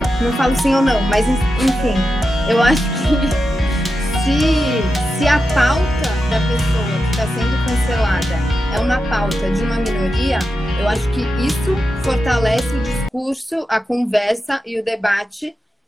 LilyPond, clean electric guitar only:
\new Staff \with { instrumentName = "Clean electric guitar" } { \time 4/4 \key b \major \tempo 4 = 110 <e gis'>8 fis'8 b8 gis'8 b8 fis'8 b8 gis'8 | <dis ais'>8 cis'8 ais8 ais'8 ais8 cis'8 ais8 ais'8 | <b, ais'>8 dis'8 b8 ais'8 b8 dis'8 b8 ais'8 | <b, ais'>8 dis'8 b8 ais'8 b8 dis'8 b8 ais'8 |
dis8 ais8 cis'8 ais8 cis'8 ais'8 ais8 cis'8 | b,8 cis'8 dis'8 cis'8 dis'4 cis'8 dis'8 | }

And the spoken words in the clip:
Não falo sim ou não, mas enfim, eu acho que se, se a pauta da pessoa que está sendo cancelada é uma pauta de uma minoria, eu acho que isso fortalece o discurso, a conversa e o debate,